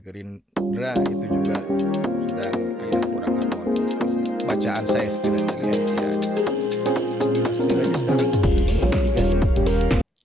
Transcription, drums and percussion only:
0.56 kick, closed hi-hat
0.96 closed hi-hat
1.06 kick, closed hi-hat
1.45 closed hi-hat
1.55 kick, closed hi-hat
1.79 closed hi-hat
1.94 closed hi-hat
2.04 kick, closed hi-hat
2.29 closed hi-hat
2.43 closed hi-hat
2.53 kick, closed hi-hat
2.92 closed hi-hat
3.03 kick, closed hi-hat
3.27 kick
3.42 closed hi-hat
3.52 kick, closed hi-hat
3.76 closed hi-hat
3.91 closed hi-hat
4.01 kick, closed hi-hat
4.26 closed hi-hat
4.40 closed hi-hat
4.50 kick, closed hi-hat, maracas
4.65 maracas
4.75 maracas
4.89 closed hi-hat, maracas
4.99 kick, closed hi-hat, maracas
5.14 maracas
5.24 maracas
5.38 closed hi-hat, maracas
5.48 kick, closed hi-hat, maracas
5.63 maracas
5.73 closed hi-hat, maracas
5.87 closed hi-hat, maracas
5.97 kick, closed hi-hat, maracas
6.12 maracas
6.22 closed hi-hat, maracas
6.36 closed hi-hat, maracas
6.46 kick, closed hi-hat, maracas
6.60 maracas
6.71 maracas
6.85 closed hi-hat, maracas
6.96 kick, closed hi-hat, maracas
7.10 maracas
7.21 kick, maracas
7.35 closed hi-hat, maracas
7.45 kick, closed hi-hat, maracas
7.60 maracas
7.69 closed hi-hat, high tom, maracas
7.84 closed hi-hat, high tom, maracas
7.94 kick, closed hi-hat, mid tom, maracas
8.09 mid tom, maracas
8.19 closed hi-hat, maracas
8.33 closed hi-hat, mid tom, maracas
8.43 kick, closed hi-hat, crash
8.58 closed hi-hat
8.68 open hi-hat
8.83 closed hi-hat
8.92 kick, snare, closed hi-hat
9.07 closed hi-hat
9.17 open hi-hat
9.32 closed hi-hat
9.42 kick, closed hi-hat
9.56 closed hi-hat
9.66 open hi-hat
9.81 closed hi-hat
9.91 kick, snare, closed hi-hat

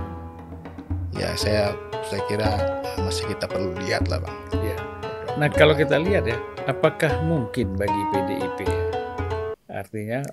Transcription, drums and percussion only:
0.39 tombak tek
0.52 tombak ka
0.65 tombak tek
0.78 tombak ka
0.90 tombak dum
1.16 tombak tek
1.42 tombak dum
1.94 tombak tek
2.45 tombak dum
2.72 tombak tek
2.98 tombak dum
3.50 tombak tek
4.01 tombak dum
4.28 tombak tek
4.53 tombak dum
5.05 tombak tek
5.56 tombak dum
5.83 tombak tek
6.08 tombak dum
6.35 tombak ka
6.60 tombak tek
6.86 tombak ka
7.12 tombak dum
7.37 tombak tek
7.63 tombak dum
8.15 tombak tek
8.67 tombak dum
8.93 tombak tek
9.19 tombak dum

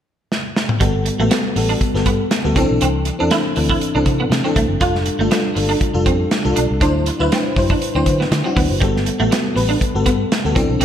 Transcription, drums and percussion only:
0.32 snare
0.56 snare
0.69 mid tom
0.81 kick, closed hi-hat
1.06 closed hi-hat
1.31 snare, closed hi-hat
1.56 open hi-hat
1.81 kick, closed hi-hat
1.96 snare
2.06 kick, closed hi-hat
2.31 snare, closed hi-hat
2.56 kick, closed hi-hat
2.81 closed hi-hat
3.05 closed hi-hat
3.31 snare, closed hi-hat
3.56 open hi-hat
3.69 kick
3.81 closed hi-hat
4.06 kick, closed hi-hat
4.32 snare, closed hi-hat
4.56 kick, closed hi-hat
4.81 kick, closed hi-hat
4.95 snare
5.06 closed hi-hat
5.31 snare, closed hi-hat
5.56 open hi-hat
5.81 kick, closed hi-hat
6.06 kick, closed hi-hat
6.31 snare, closed hi-hat
6.56 closed hi-hat
6.81 kick, closed hi-hat
7.06 closed hi-hat
7.32 snare, closed hi-hat
7.56 kick, open hi-hat
7.70 kick
7.82 closed hi-hat
8.06 kick, closed hi-hat
8.21 snare
8.32 snare, closed hi-hat
8.57 kick, open hi-hat
8.82 kick, closed hi-hat
8.97 snare
9.06 closed hi-hat
9.32 snare, closed hi-hat
9.57 open hi-hat
9.81 kick, closed hi-hat
10.06 kick, closed hi-hat
10.32 snare, closed hi-hat
10.56 kick, closed hi-hat
10.81 closed hi-hat

